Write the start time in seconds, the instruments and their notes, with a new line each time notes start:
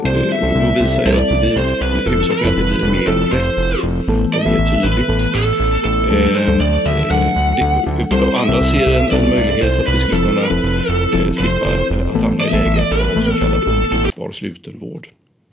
Already playing: fm electric piano F#4 D5
0.04 analog synth bass C2, fm electric piano G3 C4 E4 A4, lead electric guitar C5
0.32 lead electric guitar E5
0.41 analog synth bass C2, fm electric piano G3 C4 E4 A4
0.55 analog synth bass C2
0.80 analog synth bass C2
1.04 analog synth bass C2, fm electric piano G3 C4 E4 A4, lead electric guitar D5
1.31 analog synth bass C2
1.56 analog synth bass C2, lead electric guitar C5
1.81 analog synth bass C2, lead electric guitar B4
2.06 analog synth bass F1, fm electric piano F3 C4 E4 A4, lead electric guitar A4
2.32 lead electric guitar B4
2.43 analog synth bass F1, fm electric piano F3 C4 E4 A4
2.57 analog synth bass F1
2.82 analog synth bass F1
3.07 analog synth bass F1, fm electric piano F3 C4 E4 A4, lead electric guitar A4
3.32 analog synth bass F1, lead electric guitar C5
3.57 analog synth bass F1
3.83 analog synth bass F1
4.08 analog synth bass A1, fm electric piano E3 A3 B3 A4
4.34 lead electric guitar E5
4.45 analog synth bass A1, fm electric piano E3 A3 B3 A4
4.59 analog synth bass A1
4.83 analog synth bass A1, lead electric guitar B4
5.08 analog synth bass A1, fm electric piano E3 A3 B3 A4
5.34 analog synth bass A1, lead electric guitar A4
5.60 analog synth bass A1
5.84 analog synth bass A1, lead electric guitar A4
6.09 analog synth bass D2, fm electric piano F#3 A3 D4 A4
6.35 lead electric guitar C5
6.47 analog synth bass D2, fm electric piano F#3 A3 D4 A4
6.60 analog synth bass D2, lead electric guitar D5
6.86 analog synth bass D2, lead electric guitar E5
7.10 analog synth bass D2, fm electric piano F#3 A3 D4 A4, lead electric guitar F#5
7.36 analog synth bass D2
7.61 analog synth bass D2
7.87 analog synth bass D2
8.11 analog synth bass C2, fm electric piano G3 C4 E4 A4, lead electric guitar C5
8.36 lead electric guitar E5
8.48 analog synth bass C2, fm electric piano G3 C4 E4 A4
8.61 analog synth bass C2
8.86 analog synth bass C2
9.11 analog synth bass C2, fm electric piano G3 C4 D#4 A4, lead electric guitar D5
9.18 fm electric piano E4
9.38 analog synth bass C2
9.62 analog synth bass C2, lead electric guitar C5
9.86 analog synth bass C2, lead electric guitar B4
10.12 analog synth bass F1, fm electric piano F3 C4 E4 A4, lead electric guitar A4
10.38 lead electric guitar B4
10.49 analog synth bass F1, fm electric piano F3 C4 E4 A4
10.63 analog synth bass F1
10.89 analog synth bass F1, lead electric guitar A4
11.12 analog synth bass F1, fm electric piano F3 C4 E4 A4, lead electric guitar A4
11.38 analog synth bass F1, lead electric guitar C5
11.65 analog synth bass F1
11.90 analog synth bass F1
12.14 analog synth bass A1, fm electric piano E3 A3 B3 A4
12.40 lead electric guitar E5
12.51 analog synth bass A1, fm electric piano E3 A3 B3 A4
12.66 analog synth bass A1
12.91 analog synth bass A1, lead electric guitar B4
13.14 analog synth bass A1, fm electric piano E3 A3 A#3 A4
13.22 fm electric piano B3
13.41 analog synth bass A1, lead electric guitar A4
13.67 analog synth bass A1
13.92 analog synth bass A1, lead electric guitar A4
14.05 lead electric guitar G4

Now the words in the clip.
eh och vi säger att det huvudsaken är att det blir mer rätt och mer tydligt. Eh, eh, det, eh, andra ser en, en, möjlighet att vi skulle kunna eh, slippa eh, att hamna i läget av så kallad undvikbar slutenvård.